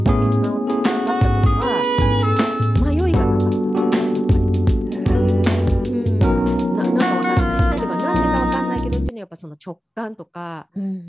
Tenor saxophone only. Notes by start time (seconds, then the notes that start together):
0.85 F#4
1.08 F#4
1.46 G#4
1.62 B4
2.23 A4
7.02 F#4
7.24 F#4
7.39 F4
7.72 D4
7.79 D#4